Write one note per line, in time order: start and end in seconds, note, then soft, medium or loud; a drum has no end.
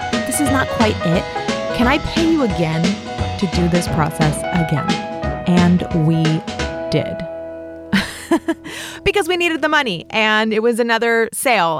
0.00 0.12 F#2 medium
0.00 0.44 B2 medium
0.00 0.07 B4 medium
0.00 0.08 D#5 medium
0.00 0.05 F#5 loud
0.00 0.08 F#5 medium
0.00 ride medium
0.11 0.34 F#2 loud
0.11 0.33 D#3 medium
0.11 0.33 G#3 medium
0.11 0.33 B3 loud
0.11 0.31 F#4 loud
0.11 0.25 B4 medium
0.11 0.33 D#5 loud
0.11 0.26 F#5 medium
0.11 snare loud
0.11 ride medium
0.32 0.46 A2 medium
0.32 0.46 B3 medium
0.32 0.45 F#4 medium
0.32 0.41 B4 medium
0.32 0.42 D#5 medium
0.32 0.46 F#5 loud
0.32 0.42 F#5 medium
0.32 ride medium
0.45 0.68 F#2 loud
0.45 0.78 G#2 medium
0.45 0.59 B4 loud
0.45 0.69 D#5 loud
0.45 0.60 D#5 medium
0.45 0.60 F#5 loud
0.45 kick loud
0.45 ride medium
0.68 0.75 B4 medium
0.68 0.80 C#5 loud
0.68 0.76 D#5 medium
0.68 0.76 F#5 medium
0.68 muted upright bass stroke medium
0.68 ride medium
0.79 1.13 F#2 medium
0.79 1.02 F#2 medium
0.79 1.00 B4 medium
0.79 0.93 B4 medium
0.79 0.94 D#5 medium
0.79 0.94 F#5 medium
0.79 snare loud
0.79 ride medium
1.01 1.09 B4 medium
1.01 1.14 D#5 loud
1.01 1.09 D#5 medium
1.01 1.09 F#5 medium
1.01 muted upright bass stroke medium
1.01 ride medium
1.12 1.36 E1 medium
1.12 1.80 E2 medium
1.12 1.36 B4 loud
1.12 1.27 B4 loud
1.12 1.27 E5 medium
1.12 1.27 G#5 loud
1.12 kick loud
1.12 ride medium
1.35 1.48 B1 medium
1.35 1.48 G#4 medium
1.35 1.43 B4 medium
1.35 1.43 E5 medium
1.35 1.44 G#5 medium
1.35 ride medium
1.47 1.70 B1 medium
1.47 1.69 E3 medium
1.47 1.69 G#3 medium
1.47 1.69 C#4 loud
1.47 1.67 E4 medium
1.47 1.61 B4 medium
1.47 1.71 C#5 medium
1.47 1.61 E5 medium
1.47 1.61 G#5 medium
1.47 snare loud
1.47 ride medium
1.69 1.82 C#2 medium
1.69 1.82 C#4 medium
1.69 1.81 E4 medium
1.69 1.77 B4 medium
1.69 1.82 B4 medium
1.69 1.77 E5 medium
1.69 1.77 G#5 medium
1.69 ride medium
1.81 2.03 B1 medium
1.81 2.15 G#2 medium
1.81 1.95 B4 loud
1.81 2.34 E5 medium
1.81 1.95 E5 medium
1.81 1.96 G#5 loud
1.81 kick loud
1.81 ride medium
2.04 2.11 B4 medium
2.04 2.12 E5 medium
2.04 2.12 G#5 medium
2.04 muted upright bass stroke medium
2.04 ride medium
2.15 2.37 A#1 medium
2.15 2.49 A2 medium
2.15 2.29 B4 medium
2.15 2.30 E5 medium
2.15 2.30 G#5 medium
2.15 snare loud
2.15 ride medium
2.38 2.45 B4 medium
2.38 2.46 E5 medium
2.38 2.46 G#5 loud
2.38 ride medium
2.49 2.71 B1 loud
2.49 3.16 B2 medium
2.49 2.63 B4 loud
2.49 2.64 D#5 loud
2.49 2.64 F#5 loud
2.49 kick loud
2.49 ride medium
2.72 2.84 F#2 loud
2.72 2.79 B4 medium
2.72 2.80 D#5 medium
2.72 2.80 F#5 loud
2.72 ride medium
2.83 3.05 F#2 medium
2.83 3.05 D#3 medium
2.83 3.05 G#3 medium
2.83 3.05 B3 loud
2.83 3.04 F#4 medium
2.83 2.97 B4 medium
2.83 2.98 D#5 medium
2.83 snare loud
2.83 ride medium
3.05 3.18 A2 medium
3.05 3.18 B3 medium
3.05 3.17 F#4 medium
3.05 3.13 B4 loud
3.05 3.14 D#5 medium
3.05 3.14 F#5 loud
3.05 ride medium
3.18 3.40 F#2 medium
3.18 3.52 G#2 medium
3.18 3.31 B4 loud
3.18 3.32 D#5 loud
3.18 3.32 F#5 loud
3.18 kick loud
3.18 ride medium
3.40 3.48 B4 medium
3.40 3.48 D#5 medium
3.40 3.49 F#5 loud
3.40 3.52 B5 medium
3.40 muted upright bass stroke medium
3.40 ride medium
3.52 3.74 D#2 medium
3.52 3.86 F#2 medium
3.52 3.66 B4 medium
3.52 3.66 D#5 medium
3.52 3.66 F#5 loud
3.52 3.73 G#5 medium
3.52 snare medium
3.74 3.82 B4 medium
3.74 3.82 D#5 medium
3.74 3.82 F#5 medium
3.74 muted upright bass stroke medium
3.74 snare medium
3.86 4.05 E1 medium
3.86 4.53 E2 medium
3.86 4.00 B4 loud
3.86 4.00 E5 loud
3.86 4.00 G#5 loud
3.86 kick loud
3.86 closed hi-hat medium
4.09 4.16 B4 medium
4.09 4.16 E5 medium
4.09 4.17 G#5 loud
4.09 muted upright bass stroke medium
4.21 4.39 B1 medium
4.21 4.42 E3 medium
4.21 4.43 G#3 medium
4.21 4.43 C#4 medium
4.21 4.43 E4 loud
4.21 4.34 B4 medium
4.21 4.35 E5 medium
4.21 4.35 B5 loud
4.21 snare loud
4.21 closed hi-hat medium
4.43 4.56 C#4 soft
4.43 4.55 E4 medium
4.43 4.50 B4 medium
4.43 4.51 E5 medium
4.43 4.54 F#5 loud
4.43 4.51 G#5 medium
4.43 muted upright bass stroke medium
4.55 4.74 C#2 loud
4.55 5.22 B2 medium
4.55 4.68 B4 loud
4.55 4.69 E5 medium
4.55 4.78 F#5 loud
4.55 4.69 G#5 loud
4.55 kick loud
4.55 closed hi-hat medium
4.77 4.87 B1 medium
4.77 4.84 B4 medium
4.77 4.89 E5 medium
4.77 4.85 E5 medium
4.77 4.85 G#5 medium
4.88 5.07 A1 medium
4.88 5.10 E3 medium
4.88 5.11 G#3 loud
4.88 5.11 C#4 loud
4.88 5.10 E4 loud
4.88 5.02 B4 medium
4.88 5.03 E5 medium
4.88 5.24 G#5 loud
4.88 5.03 G#5 medium
4.88 snare loud
5.11 5.21 A#1 medium
5.11 5.24 C#4 medium
5.11 5.23 E4 medium
5.11 5.18 B4 medium
5.11 5.19 E5 medium
5.11 5.19 G#5 medium
5.11 closed hi-hat medium
5.22 5.42 B1 loud
5.22 5.89 B2 loud
5.22 5.36 B4 medium
5.22 6.21 D#5 medium
5.22 5.37 D#5 medium
5.22 5.37 F#5 loud
5.22 kick loud
5.22 closed hi-hat medium
5.44 5.52 B4 medium
5.44 5.52 D#5 medium
5.44 5.53 F#5 medium
5.44 muted upright bass stroke medium
5.56 5.76 F#2 medium
5.56 5.78 D#3 medium
5.56 5.79 G#3 medium
5.56 5.79 B3 medium
5.56 5.78 F#4 loud
5.56 5.70 B4 medium
5.56 5.71 D#5 medium
5.56 5.71 F#5 medium
5.56 snare loud
5.56 closed hi-hat medium
5.78 5.92 B3 soft
5.78 5.91 F#4 medium
5.78 5.86 B4 medium
5.78 5.87 D#5 medium
5.78 5.87 F#5 medium
5.78 kick medium
5.91 6.24 G#2 medium
5.91 6.10 A2 medium
5.91 6.04 B4 loud
5.91 6.05 D#5 loud
5.91 6.05 F#5 loud
5.91 kick loud
5.91 closed hi-hat medium
6.13 6.24 F#2 medium
6.13 6.20 B4 medium
6.13 6.21 D#5 medium
6.13 6.21 F#5 loud
6.25 6.44 E2 medium
6.25 6.58 F#2 medium
6.25 6.39 B4 medium
6.25 6.39 D#5 medium
6.25 6.39 G#5 loud
6.25 snare loud
6.25 closed hi-hat medium
6.47 6.58 F#2 medium
6.47 6.55 B4 medium
6.47 6.55 D#5 medium
6.47 6.56 F#5 loud
6.47 snare medium
6.57 10.52 E1 medium
6.57 10.55 E2 medium
6.57 10.56 B2 medium
6.57 10.56 E3 medium
6.57 10.50 B4 medium
6.57 10.52 B4 medium
6.57 10.52 E5 medium
6.57 snare loud
6.57 floor tom loud
6.61 10.58 G#3 medium
6.61 10.58 C#4 medium
6.61 10.58 E4 medium
6.61 10.55 G#5 medium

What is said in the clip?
This is not quite it. Can I pay you again to do this process again? And we did. because we needed the money and it was another sale.